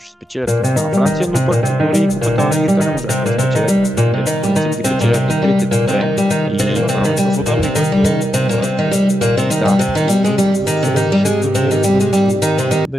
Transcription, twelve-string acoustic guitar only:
0.47 0.62 A#2 medium
0.63 0.75 C3 medium
0.76 0.91 D#3 medium
0.93 1.04 G3 medium
1.05 1.21 D#3 medium
1.34 1.49 C3 medium
1.50 1.62 A#2 medium
1.63 1.78 C3 medium
1.80 1.92 D#3 medium
1.92 2.08 G3 medium
2.21 2.37 A#2 medium
2.38 2.50 C3 medium
2.51 2.66 D#3 medium
2.68 2.79 G3 medium
2.80 2.96 D#3 medium
3.09 3.24 C3 medium
3.26 3.37 A#2 medium
3.38 3.53 C3 medium
3.55 3.67 D#3 medium
3.68 3.83 G3 medium
3.97 4.12 A#2 medium
4.13 4.25 C3 medium
4.26 4.41 D#3 medium
4.43 4.54 G3 medium
4.56 4.71 D#3 medium
4.84 4.99 C3 medium
5.01 5.12 A#2 medium
5.14 5.28 C3 medium
5.30 5.41 D#3 medium
5.42 5.58 G3 medium
5.71 5.86 A#2 medium
5.88 5.99 C3 medium
6.01 6.16 D#3 medium
6.17 6.29 G3 medium
6.30 6.46 D#3 medium
6.60 6.74 C3 medium
6.76 6.87 A#2 medium
6.89 7.03 C3 medium
7.05 7.16 D#3 medium
7.18 7.33 G3 medium
7.46 7.61 A#2 medium
7.63 7.74 C3 medium
7.75 7.90 D#3 medium
7.92 8.04 G3 medium
8.04 8.20 D#3 medium
8.34 8.49 C3 medium
8.49 8.61 A#2 medium
8.62 8.77 C3 medium
8.79 8.91 D#3 medium
8.91 9.07 G3 medium
9.21 9.36 A#2 medium
9.37 9.49 C3 medium
9.50 9.65 D#3 medium
9.65 9.78 G3 medium
9.79 9.94 C3 medium
9.95 10.07 D#3 medium
10.08 10.23 G3 medium
10.24 10.36 G#3 medium
10.38 10.54 G3 medium
10.67 10.82 D#3 medium
10.83 10.95 C3 medium
10.96 11.11 D#3 medium
11.12 11.24 G3 medium
11.25 11.41 G#3 medium
11.55 11.69 C3 medium
11.71 11.82 D#3 medium
11.84 11.98 G3 medium
12.00 12.12 G#3 medium
12.13 12.28 G3 medium
12.42 12.57 D#3 medium
12.58 12.70 C3 medium
12.71 12.85 D#3 medium

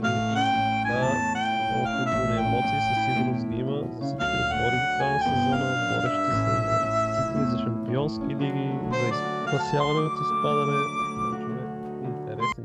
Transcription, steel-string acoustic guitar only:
0.00 0.54 A2 medium
0.00 0.02 A3 soft
0.00 2.13 A3 soft
0.36 1.92 C#4 medium
0.54 1.07 A2 medium
0.87 2.09 E4 medium
1.07 1.58 A2 medium
1.59 2.11 A2 medium
1.93 2.10 C#4 medium
2.13 2.61 A2 medium
2.13 4.19 A3 medium
2.45 4.19 C#4 medium
2.62 3.14 A2 medium
2.96 4.18 E4 medium
3.16 3.67 A2 medium
3.67 4.00 B2 medium
4.01 4.21 C#3 medium
4.19 4.69 D2 medium
4.19 5.25 F#3 soft
4.52 5.25 A3 medium
4.71 5.24 D2 medium
5.06 5.23 F#4 medium
5.25 5.77 G2 medium
5.25 6.28 B3 medium
5.59 6.28 D4 medium
5.78 6.11 F#2 medium
6.11 6.30 G2 medium
6.31 6.80 A2 medium
6.31 8.38 E3 medium
6.31 8.38 A3 soft
6.31 6.63 C#4 medium
6.31 7.16 E4 medium
6.64 8.20 C#4 medium
6.81 7.34 A2 medium
7.17 8.38 E4 medium
7.35 7.86 A2 medium
7.88 8.39 A2 medium
8.21 8.37 C#4 medium
8.38 8.91 D2 medium
8.38 12.52 D3 medium
8.38 10.48 F#3 medium
8.38 8.71 A3 soft
8.38 9.24 F#4 medium
8.71 10.30 A3 medium
8.91 9.43 D2 medium
9.24 11.32 F#4 medium
9.44 9.95 D2 medium
9.96 10.48 D2 medium
10.30 10.80 A3 soft
10.48 10.98 D2 medium
10.48 12.52 F#3 medium
10.81 12.38 A3 medium
10.99 11.50 D2 medium
11.32 12.52 F#4 medium
11.51 12.04 D2 medium
12.04 12.52 D2 medium
12.39 12.52 A3 medium

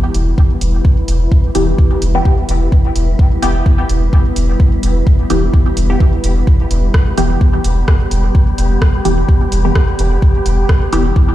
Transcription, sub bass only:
0.14 0.33 E1 medium
0.61 0.80 E1 loud
1.08 1.27 E1 loud
1.55 1.74 E1 medium
2.02 2.20 E1 medium
2.49 2.67 E1 loud
2.96 3.14 E1 loud
3.43 3.61 E1 medium
3.89 4.08 E1 medium
4.36 4.55 E1 loud
4.83 5.02 E1 loud
5.30 5.49 E1 medium
5.77 5.96 E1 medium
6.24 6.42 E1 loud
6.71 6.89 E1 loud
7.18 7.36 E1 medium
7.64 7.83 E1 medium
8.11 8.30 E1 loud
8.58 8.77 E1 loud
9.05 9.24 E1 medium
9.52 9.71 E1 medium
9.99 10.17 E1 loud
10.46 10.64 E1 loud
10.93 11.11 E1 medium

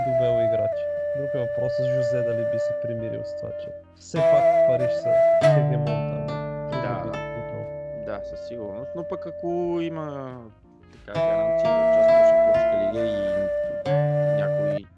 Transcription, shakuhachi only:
0.00 0.08 F5 medium
0.08 0.74 E5 medium
0.72 3.75 D5 medium
4.17 4.77 E5 loud
4.79 5.00 D5 medium
5.02 5.41 E5 medium
5.43 10.17 D5 medium
11.15 12.94 E5 medium
12.94 13.82 D5 medium
13.85 14.73 D5 medium
14.72 14.78 E5 medium

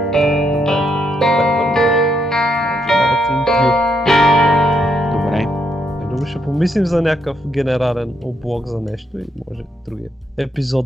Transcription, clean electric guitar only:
0.00 2.32 G2 soft
0.00 1.21 A#3 soft
0.00 1.10 D4 soft
0.14 2.89 D3 soft
0.68 3.48 G3 soft
1.22 2.31 A#3 soft
1.76 4.08 D4 soft
2.32 3.46 A#3 soft
2.89 4.08 A#4 soft
3.47 4.07 A#3 soft
4.06 8.86 G2 soft
4.06 8.87 D3 soft
4.06 8.87 G3 soft
4.06 8.88 A#3 soft
4.06 8.89 D4 medium
4.06 8.90 A#4 medium

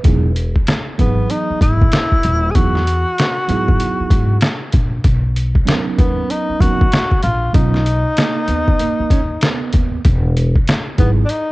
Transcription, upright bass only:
0.05 0.53 E1 medium
0.99 1.23 G#1 medium
1.50 muted upright bass stroke soft
1.61 1.85 G#1 medium
2.25 2.48 D#1 loud
2.56 3.03 E2 medium
3.49 3.73 G#2 medium
4.00 muted upright bass stroke soft
4.11 4.35 G#2 medium
4.74 4.97 A#1 medium
5.05 5.52 B1 medium
5.99 6.23 D#2 medium
6.49 muted upright bass stroke soft
6.60 6.84 D#2 medium
7.24 7.47 A#1 medium
7.55 8.02 B1 loud
8.48 8.72 D#2 medium
9.00 muted upright bass stroke soft
9.11 9.35 D#2 medium
9.74 9.98 D#2 medium
10.05 10.53 E1 medium
10.99 11.22 G#1 medium

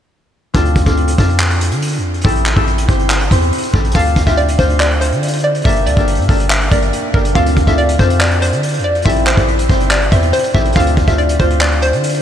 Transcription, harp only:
0.54 0.78 C4 medium
0.54 0.79 D4 medium
0.54 0.79 F4 medium
0.54 0.79 A4 loud
0.85 1.10 C4 medium
0.85 1.11 D4 medium
0.85 1.11 F4 medium
0.85 1.11 A4 medium
1.18 2.24 C4 medium
1.18 3.94 D4 medium
1.18 2.31 F4 medium
1.18 2.25 A4 medium
2.24 2.49 C4 loud
2.24 2.49 E4 medium
2.24 2.49 G4 medium
2.24 2.50 A4 loud
2.56 2.80 C4 medium
2.56 2.81 E4 medium
2.56 2.81 G4 medium
2.56 2.81 A4 medium
2.88 3.20 C4 medium
2.88 3.21 E4 medium
2.88 3.21 G4 medium
2.88 3.21 C5 medium
3.30 3.63 C4 medium
3.30 3.63 E4 medium
3.30 3.64 G4 medium
3.30 3.64 C5 medium
3.73 3.89 C4 medium
3.73 3.90 E4 medium
3.73 3.90 G4 medium
3.73 3.90 A4 medium
3.94 4.19 C4 medium
3.94 4.19 D4 medium
3.94 4.19 F4 medium
3.94 4.20 A4 loud
4.26 4.51 C4 medium
4.26 4.51 D4 medium
4.26 4.51 F4 medium
4.26 4.52 G4 medium
4.58 7.34 C4 medium
4.58 5.64 D4 medium
4.58 7.12 F4 medium
4.58 6.58 C5 medium
5.64 5.89 A#3 loud
5.64 5.89 D4 medium
5.64 5.90 G4 medium
5.64 5.90 A4 loud
5.96 6.21 A#3 medium
5.96 6.21 D4 medium
5.96 6.22 G4 medium
5.96 6.22 A4 medium
6.28 6.61 A#3 medium
6.28 6.61 D4 medium
6.28 6.61 G4 medium
6.28 6.62 A4 medium
6.71 7.04 A#3 medium
6.71 7.04 D4 medium
6.71 7.04 G4 medium
6.71 7.04 A#4 medium
7.13 7.30 A#3 medium
7.13 7.30 D4 medium
7.13 7.30 G4 medium
7.13 7.31 A4 medium
7.34 7.59 C4 loud
7.34 7.59 D4 medium
7.34 7.60 F4 medium
7.34 7.60 A4 loud
7.66 7.91 C4 medium
7.66 7.91 D4 medium
7.66 7.92 F4 medium
7.66 7.92 A4 medium
7.98 9.04 C4 medium
7.98 10.75 D4 medium
7.98 9.11 F4 medium
7.98 9.06 A4 medium
9.05 9.29 C4 loud
9.05 9.30 E4 medium
9.05 9.30 G4 medium
9.05 9.30 A4 loud
9.36 9.61 C4 medium
9.36 9.62 E4 medium
9.36 9.62 G4 medium
9.36 9.62 A4 medium
9.68 10.01 C4 medium
9.68 10.02 E4 medium
9.68 10.02 G4 medium
9.68 10.02 C5 medium
10.11 10.44 C4 medium
10.11 10.44 E4 medium
10.11 10.44 G4 medium
10.11 10.45 C5 medium
10.54 10.70 C4 medium
10.54 10.71 E4 medium
10.54 10.71 G4 medium
10.54 10.71 A4 medium
10.75 11.00 C4 medium
10.75 11.00 D4 medium
10.75 11.00 F4 medium
10.75 11.01 A4 loud
11.07 11.32 C4 medium
11.07 11.32 D4 medium
11.07 11.32 F4 medium
11.07 11.32 G4 medium
11.39 12.22 C4 medium
11.39 12.22 D4 medium
11.39 12.22 F4 medium
11.39 12.22 C5 medium

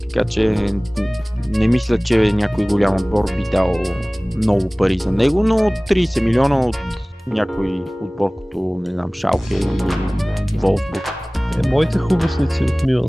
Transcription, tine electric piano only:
0.00 0.36 C#4 medium
0.00 0.36 F4 medium
0.00 0.36 G#4 medium
0.00 0.36 A#4 medium
0.39 0.54 C#4 medium
0.39 0.54 F4 medium
0.39 0.54 G#4 medium
0.39 0.54 A#4 medium
0.56 0.66 C#4 medium
0.56 0.66 F4 medium
0.56 0.66 G#4 medium
0.56 0.66 A#4 medium
2.69 2.83 C#4 medium
2.69 2.83 F4 medium
2.69 2.83 G#4 medium
2.69 2.83 A#4 medium
2.87 4.98 C#4 medium
2.87 4.98 F4 medium
2.87 4.98 G#4 medium
2.87 4.98 A#4 medium
5.00 5.15 C#4 medium
5.00 5.15 F4 medium
5.00 5.15 G#4 medium
5.00 5.15 A#4 medium
5.18 5.28 C#4 medium
5.18 5.28 F4 medium
5.18 5.28 G#4 medium
5.18 5.28 A#4 medium
7.31 7.44 C#4 medium
7.31 7.44 F4 medium
7.31 7.44 G#4 medium
7.31 7.44 A#4 medium
7.48 9.32 C#4 medium
7.48 9.32 F4 medium
7.48 9.32 G#4 medium
7.48 9.32 A#4 medium
9.62 9.77 C#4 medium
9.62 9.77 F4 medium
9.62 9.77 G#4 medium
9.62 9.77 A#4 medium
9.79 9.89 C#4 medium
9.79 9.89 F4 medium
9.79 9.89 G#4 medium
9.79 9.89 A#4 medium
11.93 12.06 C#4 medium
11.93 12.06 F4 medium
11.93 12.06 G#4 medium
11.93 12.06 A#4 medium
12.10 12.85 C#4 medium
12.10 12.85 F4 medium
12.10 12.85 G#4 medium
12.10 12.85 A#4 loud

